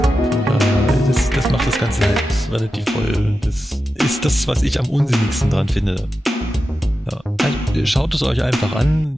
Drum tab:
HH |x-x-x-o-x-x-x-o-|x-x-x-x-x-xxx-x-|x-x-x-x-x-xxx-x-|x-x-x-x-x-xxx-x-|
CP |--------xx-xx-xx|----------------|----------------|----------------|
SD |----o-----------|----o-------o---|----o-------o---|----o-------o---|
BD |o-----o-o-------|o-----o-o-----o-|o-----o-o-----o-|o-----o-o-----o-|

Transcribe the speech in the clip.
Von daher, das, das macht das Ganze halt relativ voll. Das ist das, was ich am unsinnigsten dran finde. Ja, also schaut es euch einfach an.